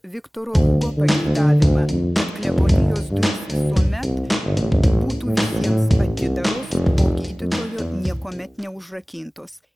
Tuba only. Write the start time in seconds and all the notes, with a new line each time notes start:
0.55 D2
0.97 D3
1.24 D2
1.36 D3
1.62 D2
1.89 F2
2.42 F1
2.69 G1
3.11 G2
3.50 D2
4.03 C2
4.45 G1
4.57 A1
4.72 G1
4.84 A1
5.26 A2
5.52 A1
5.64 A2
5.91 A1
6.18 C2
6.71 F1
6.98 F1
7.40 F2
7.79 E2
8.32 C2
8.74 D2
8.86 F1
9.01 G1